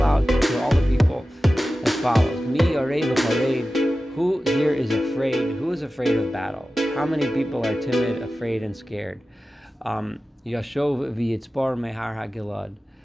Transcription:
Already playing: sub bass G1
0.29 sub bass E1, synth pluck B3 E4 G4 B4, cross-stick
0.42 snare, closed hi-hat
0.71 sub bass F#1, synth pluck B3 E4 G4 B4, kick
1.00 kick
1.44 synth pluck B3 E4 G4 B4, kick
1.58 snare
1.87 snare
2.15 synth pluck B3 E4 G4 B4, kick
2.59 synth pluck B3 E4 G4 B4, kick, cross-stick
3.02 synth pluck B3 E4 G4 B4
3.17 snare
3.30 synth pluck C#4 E4 A4 B4
3.75 synth pluck C#4 E4 A4 B4
4.46 synth pluck C#4 E4 A4 B4
4.90 synth pluck C#4 E4 A4 B4
5.33 synth pluck C#4 E4 A4 B4
6.05 synth pluck C#4 E4 A4 B4
6.77 synth pluck C#4 E4 A4 B4
7.21 synth pluck C#4 E4 A4 B4
7.63 synth pluck C#4 E4 A4 B4
7.92 synth pluck B3 E4 G4 B4

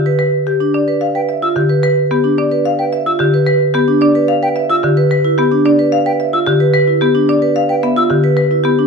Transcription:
Already playing: marimba D3 G4
0.06 vibraphone B4
0.19 marimba B4
0.47 marimba G4
0.61 vibraphone D4
0.74 marimba D4 D5
0.88 vibraphone B4
1.01 marimba F5
1.15 vibraphone B4, flute G5
1.29 marimba E5
1.42 vibraphone F4, flute E6
1.56 marimba D3 G4
1.69 vibraphone B4
1.83 marimba B4
2.11 marimba B3 G4
2.24 vibraphone D4
2.38 marimba D4 D5
2.52 vibraphone B4
2.65 marimba F5
2.79 vibraphone B4, flute G5
2.93 marimba E5
3.06 vibraphone F4, flute E6
3.19 marimba D3 G4
3.34 vibraphone B4
3.47 marimba B4
3.74 marimba B3 G4
3.88 vibraphone D4
4.01 marimba D4 D5
4.15 vibraphone B4
4.28 marimba F5
4.43 vibraphone B4, flute G5
4.56 marimba E5
4.70 vibraphone F4, flute E6
4.83 marimba D3 G4
4.97 vibraphone B4
5.11 marimba B4
5.25 vibraphone E4
5.38 marimba B3 G4
5.52 vibraphone D4
5.65 marimba D4 D5
5.79 vibraphone B4
5.92 marimba F5
6.06 vibraphone B4, flute G5
6.20 marimba E5
6.33 vibraphone F4, flute E6
6.47 marimba D3 G4
6.60 vibraphone B4
6.74 marimba B4
6.87 vibraphone E4
7.01 marimba B3 G4
7.15 vibraphone D4
7.29 marimba D4 D5
7.42 vibraphone B4
7.56 marimba F5
7.69 vibraphone B4, flute G5
7.83 marimba B3 E5
7.96 vibraphone F4, flute E6
8.10 marimba D3 G4
8.24 vibraphone B4
8.37 marimba B4
8.51 vibraphone E4
8.64 marimba B3 G4
8.79 vibraphone D4

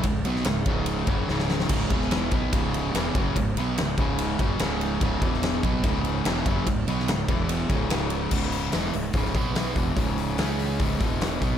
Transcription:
0.03 fingered electric bass C#1, overdriven electric guitar C#2 G#2, kick, ride
0.25 fingered electric bass B1, overdriven electric guitar B2 F#3 B3, ride
0.36 snare
0.44 fingered electric bass C#1, overdriven electric guitar C#2 G#2, snare, ride
0.66 fingered electric bass C#1, overdriven electric guitar C#2 G#2 C#3, kick, ride
0.86 ride
1.07 fingered electric bass F#1, overdriven electric guitar F#2 C#3 F#3, kick, ride
1.28 fingered electric bass C#1, overdriven electric guitar C#2 G#2 C#3, snare
1.39 snare
1.50 snare
1.60 snare
1.69 fingered electric bass C#1, overdriven electric guitar C#2 G#2 C#3, kick, ride, crash
1.90 fingered electric bass E1, overdriven electric guitar E2 B2 E3, kick, ride
2.02 snare
2.11 snare, ride
2.31 fingered electric bass B1, overdriven electric guitar B2 F#3 B3, kick, ride
2.53 fingered electric bass C#1, overdriven electric guitar C#2 G#2 C#3, kick, ride
2.74 ride
2.94 fingered electric bass E1, overdriven electric guitar E2 B2 E3, snare, ride
3.15 fingered electric bass F#1, overdriven electric guitar F#2 C#3 F#3, kick, ride
3.35 fingered electric bass C#1, overdriven electric guitar C#2 G#2, kick, ride
3.56 fingered electric bass B1, overdriven electric guitar B2 F#3 B3, ride
3.78 fingered electric bass C#1, overdriven electric guitar C#2 G#2, snare, ride
3.98 fingered electric bass C#1, overdriven electric guitar C#2 G#2 C#3, kick, ride
4.18 ride
4.39 fingered electric bass F#1, overdriven electric guitar F#2 C#3 F#3, kick, ride
4.59 fingered electric bass C#1, overdriven electric guitar C#2 G#2 C#3, snare, ride
4.81 ride
5.01 fingered electric bass C#1, overdriven electric guitar C#2 G#2 C#3, kick, ride
5.21 fingered electric bass E1, overdriven electric guitar E2 B2 E3, kick, ride
5.34 snare
5.43 snare, ride
5.63 fingered electric bass B1, overdriven electric guitar B2 F#3 B3, kick, ride
5.84 fingered electric bass C#1, overdriven electric guitar C#2 G#2 C#3, kick, ride
6.05 ride
6.25 fingered electric bass E1, overdriven electric guitar E2 B2 E3, snare, ride
6.46 fingered electric bass F#1, overdriven electric guitar F#2 C#3 F#3, kick, ride
6.67 fingered electric bass C#1, overdriven electric guitar C#2 G#2, kick, ride
6.88 fingered electric bass B1, overdriven electric guitar B2 F#3 B3, ride
7.00 snare
7.08 fingered electric bass C#1, overdriven electric guitar C#2 G#2, snare, ride
7.28 fingered electric bass E1, overdriven electric guitar E2 B2 E3, kick, ride
7.49 ride
7.69 fingered electric bass C#1, overdriven electric guitar C#2 G#2 C#3, kick, ride
7.90 snare, ride
8.10 ride
8.31 fingered electric bass C#1, overdriven electric guitar C#2 G#2 C#3, kick, crash
8.52 open hi-hat
8.72 fingered electric bass E1, overdriven electric guitar E2 B2 E3, snare, open hi-hat
8.93 fingered electric bass C#1, overdriven electric guitar C#2 G#2, open hi-hat
9.13 fingered electric bass C#1, overdriven electric guitar C#2 G#2 C#3, kick, open hi-hat
9.25 snare
9.35 fingered electric bass B1, overdriven electric guitar B2 F#3 B3, kick, open hi-hat
9.55 snare, open hi-hat
9.76 fingered electric bass E1, overdriven electric guitar E2 B2 E3, kick, open hi-hat
9.96 fingered electric bass C#1, overdriven electric guitar C#2 G#2 C#3, kick, open hi-hat
10.18 open hi-hat
10.38 fingered electric bass C#2, overdriven electric guitar C#3 G#3 C#4, snare, open hi-hat
10.59 open hi-hat
10.80 fingered electric bass C#1, overdriven electric guitar C#2 G#2 C#3, kick, open hi-hat
11.00 fingered electric bass E1, overdriven electric guitar E2 B2 E3, kick, open hi-hat
11.21 snare, open hi-hat
11.42 fingered electric bass B1, overdriven electric guitar B2 F#3 B3, kick, open hi-hat

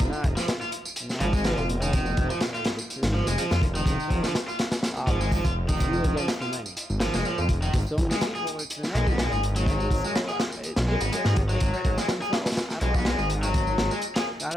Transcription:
0.00 detuned saw bass F1, kick, closed hi-hat
0.13 tambourine
0.24 detuned saw bass F1, kick, closed hi-hat
0.37 overdriven electric guitar F3, snare, tambourine
0.48 snare, closed hi-hat, tambourine
0.61 overdriven electric guitar F4, tambourine
0.72 closed hi-hat
0.85 tambourine
0.96 closed hi-hat, tambourine
1.09 snare, tambourine
1.20 detuned saw bass G#1, overdriven electric guitar F3, closed hi-hat
1.33 overdriven electric guitar G#3, kick, tambourine
1.44 overdriven electric guitar F3, snare, closed hi-hat, tambourine
1.57 detuned saw bass F1, overdriven electric guitar F4, tambourine
1.69 closed hi-hat
1.82 overdriven electric guitar D#3, closed hi-hat, tambourine
1.93 kick, closed hi-hat, tambourine
2.06 tambourine
2.17 detuned saw bass F1, kick, closed hi-hat
2.30 overdriven electric guitar F3, tambourine
2.40 snare, closed hi-hat, tambourine
2.54 overdriven electric guitar F4, tambourine
2.64 snare, closed hi-hat
2.79 tambourine
2.90 closed hi-hat, tambourine
3.03 detuned saw bass G#1, snare, closed hi-hat, tambourine
3.14 overdriven electric guitar F3
3.27 detuned saw bass F1, overdriven electric guitar G#3, closed hi-hat, tambourine
3.38 overdriven electric guitar F3, closed hi-hat, tambourine
3.51 detuned saw bass F2, overdriven electric guitar F4, snare, tambourine
3.62 detuned saw bass F1, kick, closed hi-hat
3.75 overdriven electric guitar D#3, tambourine
3.86 detuned saw bass F1, kick, closed hi-hat, tambourine
4.00 tambourine
4.10 detuned saw bass F1, kick, closed hi-hat
4.24 overdriven electric guitar F3, snare, tambourine
4.35 snare, closed hi-hat, tambourine
4.48 overdriven electric guitar F4, tambourine
4.59 snare, closed hi-hat
4.71 snare, closed hi-hat, tambourine
4.83 snare, closed hi-hat, tambourine
4.97 tambourine
5.07 detuned saw bass G#1, overdriven electric guitar F3, kick, closed hi-hat
5.20 overdriven electric guitar G#3, tambourine
5.32 overdriven electric guitar F3, kick, closed hi-hat, tambourine
5.44 detuned saw bass F1, overdriven electric guitar F4, kick, closed hi-hat, tambourine
5.69 overdriven electric guitar D#3, kick, closed hi-hat, tambourine
5.80 kick, closed hi-hat, tambourine
5.93 tambourine
6.04 detuned saw bass F1, kick, closed hi-hat
6.17 overdriven electric guitar F3, tambourine
6.28 snare, closed hi-hat, tambourine
6.42 overdriven electric guitar F4, tambourine
6.53 closed hi-hat
6.66 tambourine
6.77 closed hi-hat, tambourine
6.90 detuned saw bass G#1, tambourine
7.00 overdriven electric guitar F3, snare, closed hi-hat
7.14 detuned saw bass F1, overdriven electric guitar G#3, snare, tambourine
7.25 overdriven electric guitar F3, tambourine
7.38 detuned saw bass F2, overdriven electric guitar F4, tambourine
7.49 detuned saw bass F1, kick, closed hi-hat
7.62 overdriven electric guitar D#3, tambourine
7.73 detuned saw bass G#1, kick, closed hi-hat, tambourine
7.86 tambourine
7.98 detuned saw bass G#1, kick, closed hi-hat
8.11 overdriven electric guitar G#3, snare, tambourine
8.21 snare, closed hi-hat, tambourine
8.35 overdriven electric guitar G#4, tambourine
8.47 closed hi-hat
8.59 tambourine
8.70 closed hi-hat, tambourine
8.83 snare, tambourine
8.95 detuned saw bass B1, overdriven electric guitar G#3, closed hi-hat
9.07 overdriven electric guitar B3, kick, tambourine
9.18 overdriven electric guitar G#3, snare, closed hi-hat, tambourine
9.32 detuned saw bass G#1, overdriven electric guitar G#4, tambourine
9.43 closed hi-hat
9.56 overdriven electric guitar F#3, closed hi-hat, tambourine
9.66 kick, closed hi-hat, tambourine
9.80 tambourine
9.90 detuned saw bass G#1, kick, closed hi-hat
10.04 overdriven electric guitar G#3, tambourine
10.15 snare, closed hi-hat, tambourine
10.28 overdriven electric guitar G#4, tambourine
10.40 snare, closed hi-hat
10.52 tambourine
10.63 closed hi-hat, tambourine
10.76 detuned saw bass B1, snare, closed hi-hat, tambourine
10.88 overdriven electric guitar G#3
11.01 detuned saw bass G#1, overdriven electric guitar B3, closed hi-hat, tambourine
11.12 overdriven electric guitar G#3, closed hi-hat, tambourine
11.25 detuned saw bass G#2, overdriven electric guitar G#4, snare, tambourine
11.36 detuned saw bass G#1, kick, closed hi-hat
11.49 overdriven electric guitar F#3, tambourine
11.60 detuned saw bass G#1, kick, closed hi-hat, tambourine
11.73 tambourine
11.85 detuned saw bass G#1, kick, closed hi-hat
11.98 overdriven electric guitar G#3, snare, tambourine
12.08 snare, closed hi-hat, tambourine
12.22 overdriven electric guitar G#4, tambourine
12.33 snare, closed hi-hat
12.46 snare, closed hi-hat, tambourine
12.52 snare, closed hi-hat
12.57 snare, closed hi-hat, tambourine
12.70 snare, tambourine
12.81 detuned saw bass B1, overdriven electric guitar G#3, closed hi-hat
12.94 overdriven electric guitar B3, kick, tambourine
13.05 overdriven electric guitar G#3, snare, closed hi-hat, tambourine
13.18 detuned saw bass G#1, overdriven electric guitar G#4, tambourine
13.30 closed hi-hat
13.43 overdriven electric guitar F#3, closed hi-hat, tambourine
13.54 kick, closed hi-hat, tambourine
13.67 tambourine
13.78 detuned saw bass G#1, snare, closed hi-hat
13.91 overdriven electric guitar G#3, tambourine
14.02 closed hi-hat, tambourine
14.15 overdriven electric guitar G#4, snare, closed hi-hat, tambourine
14.40 closed hi-hat, tambourine
14.51 tambourine

